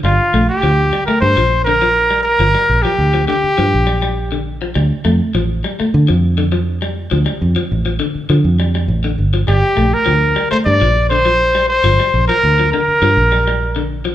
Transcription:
<<
  \new Staff \with { instrumentName = "Trumpet" } { \time 4/4 \key g \minor \tempo 4 = 102 f'8. g'4 bes'16 c''8. bes'4 bes'16~ | bes'8. g'8. g'2 r8 | r1 | r1 |
g'8. bes'4 c''16 d''8. c''4 c''16~ | c''8. bes'8. bes'2 r8 | }
  \new Staff \with { instrumentName = "Clean electric guitar" } { \clef bass \time 4/4 \key g \minor g8 a8 f8 g16 a8 f8 d16 f8 g8 | f16 g8 f8 f16 d8 f8 g16 g8 d8 f16 | g8 a8 f8 g16 a8 f8 d16 f8 g8 | f16 g8 f8 f16 d8 f8 g16 g8 d8 f16 |
g8 a8 f8 g16 a8 f8 d16 f8 g8 | f16 g8 f8 f16 d8 f8 g16 g8 d8 f16 | }
  \new Staff \with { instrumentName = "Fingered electric bass" } { \clef bass \time 4/4 \key g \minor g,,16 r16 bes,,16 r16 d,8 r8 g,16 bes,,4.~ bes,,16 | g,,16 r16 bes,,16 r16 d,8 r8 g,16 bes,,4.~ bes,,16 | d,16 r16 f,16 r16 a,,8 r8 d16 f,4.~ f,16 | d,16 r16 f,16 r16 a,,8 r8 d16 f,8. a,,8 g,,8 |
g,,16 r16 bes,,16 r16 d,8 r8 g,16 bes,,4.~ bes,,16 | g,,16 r16 bes,,16 r16 d,8 r8 g,16 bes,,4.~ bes,,16 | }
>>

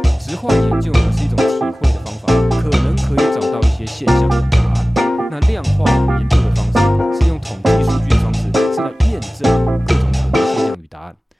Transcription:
<<
  \new Staff \with { instrumentName = "Upright piano" } { \time 4/4 \key a \phrygian \tempo 4 = 67 r8 <c' g' a'>16 r8. <c' g' a'>16 r8. <c' g' a'>16 r8. <c' g' a'>16 <c' g' a'>16 | r8 <c' f' bes'>16 r8. <c' f' bes'>16 r8. <c' f' bes'>16 r8. <c' f' bes'>16 <c' f' bes'>16 | r8 <c' g' a'>16 r8. <c' g' a'>16 r8. <c' g' a'>16 r8. <c' g' a'>16 <c' g' a'>16 | }
  \new Staff \with { instrumentName = "Clean electric guitar" } { \time 4/4 \key a \phrygian r8 <c' e' g'>16 <c' e' g'>16 r8 <c' e' g'>16 <c' e' g'>16 r8 <c' e' g'>16 <c' e' g'>16 r8 <c' e' g'>16 r16 | r8 <bes f' g'>16 <bes f' g'>16 r8 <bes f' g'>16 <bes f' g'>16 r8 <bes f' g'>16 <bes f' g'>16 r8 <bes f' g'>16 r16 | r8 <c' e' g'>16 <c' e' g'>16 r8 <c' e' g'>16 <c' e' g'>16 r8 <c' e' g'>16 <c' e' g'>16 r8 <c' e' g'>16 <c' e' g'>16 | }
  \new Staff \with { instrumentName = "Fingered electric bass" } { \clef bass \time 4/4 \key a \phrygian r8 a,,8 a,,8 r4 bes,,8 c,8 r8 | r8 c,8 bes,,8 r8. g,,16 c,8 bes,,8 g,,16 r16 | r8 a,,8 a,,8 r4 bes,,8 c,8 r8 | }
  \new DrumStaff \with { instrumentName = "Drums" } \drummode { \time 4/4 <hh bd>16 hh16 hh8 <hh bd ss>16 hh16 hh8 <hh bd>16 hh16 hh16 hh16 <hh bd ss>16 hh16 hh16 hh16 | <hh bd>16 hh16 hh16 hh16 <hh bd ss>16 hh16 hh8 <hh bd>16 hh16 hh8 <hh bd ss>16 hh16 hh8 | <hh bd>16 hh16 hh16 hh16 <hh bd ss>16 hh16 hh8 <hh bd>16 hh16 hh8 <hh bd ss>16 hh16 <hho ss>16 hh16 | }
>>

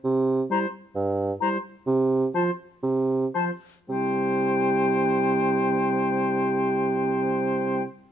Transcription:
<<
  \new Staff \with { instrumentName = "Flute" } { \time 4/4 \key c \major \tempo 4 = 114 r4 bes''4 r4 bes''4 | r4 a''4 r4 a''4 | g''1~ | g''1 | }
  \new Staff \with { instrumentName = "Oboe" } { \time 4/4 \key c \major r4 c''4 r4 c''4 | r4 c''4 r4 c''4 | c''1~ | c''1 | }
  \new Staff \with { instrumentName = "Clarinet" } { \time 4/4 \key c \major r4 e'4 r4 e'4 | r4 f'4 r4 f'4 | e'1~ | e'1 | }
  \new Staff \with { instrumentName = "French horn" } { \clef bass \time 4/4 \key c \major r4 g4 r4 g4 | r4 f4 r4 f4 | g1~ | g1 | }
  \new Staff \with { instrumentName = "Bassoon" } { \clef bass \time 4/4 \key c \major c4 r4 g,4 r4 | c4 r4 c4 r4 | c1~ | c1 | }
>>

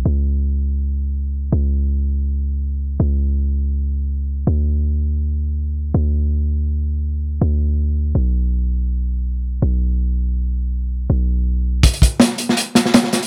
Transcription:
<<
  \new Staff \with { instrumentName = "808-style bass" } { \clef bass \time 4/4 \key b \dorian \tempo 4 = 163 cis,1 | cis,1 | cis,1 | d,1 |
d,1 | d,2 b,,2~ | b,,2 b,,2~ | b,,2 b,,2 |
r1 | }
  \new DrumStaff \with { instrumentName = "Drums" } \drummode { \time 4/4 r4 r4 r4 r4 | r4 r4 r4 r4 | r4 r4 r4 r4 | r4 r4 r4 r4 |
r4 r4 r4 r4 | r4 r4 r4 r4 | r4 r4 r4 r4 | r4 r4 r4 r4 |
<hh bd>16 hh16 <hh bd>8 <hh sn>8 hh16 sn16 hh8 <hh sn>16 sn16 <hh sn>16 sn16 <hh sn>16 hh16 | }
>>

